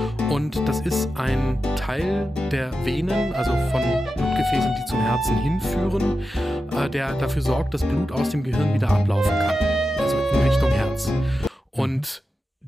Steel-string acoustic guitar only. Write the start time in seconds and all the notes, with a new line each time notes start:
0.19 D3 A3 C4 F#4 A4
0.55 D3 A3 C4 F#4 A4
0.90 D3 A3 C4 F#4 A4
1.27 D3 G3 B3 D4 G4
1.63 D3 G3 B3 D4 G4
2.00 D3 G3 B3 D4 G4
2.36 D3 G3 B3 D4 G4
2.72 F3 C4 F4 G#4
3.09 F3 C4 F4 G#4
3.45 F3 C4 F4 G#4
3.82 F3 C4 F4 G#4
4.17 C3 F#3 A3 D4 F#4
4.54 C3 F#3 A3 D4 F#4
4.91 C3 F#3 A3 D4 F#4
5.27 C3 F#3 A3 D4 F#4
5.63 D3 F3 B3 D4 G4
6.00 D3 F3 B3 D4 G4
6.35 D3 F3 B3 D4 G4
6.71 D3 F3 B3 D4 G4
7.08 C3 E3 D4 G4
7.45 C3 E3 D4 G4
7.81 D#3 A#3 C#4 G4 A#4
8.17 D#3 A#3 C#4 G4 A#4
8.53 D#3 G#3 C4 D#4 G#4
8.89 D#3 G#3 C4 D#4 G#4
9.25 D#3 G#3 C4 D#4 G#4
9.61 D#3 G#3 C4 D#4 G#4
9.97 C#3 G#3 C4 F4 G#4
10.34 C#3 G#3 C4 F4 G#4
10.70 C#3 G#3 C4 F4 G#4
11.07 C#3 G#3 C4 F4 G#4
11.43 C#3 F3 G#3 C#4 F4 A#4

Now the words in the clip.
und das ist ein Teil der Venen, also von Blutgefäßen, die zum Herzen hinführen, äh, der dafür sorgt, dass Blut aus dem Gehirn wieder ablaufen kann, also in Richtung Herz. Und mhm.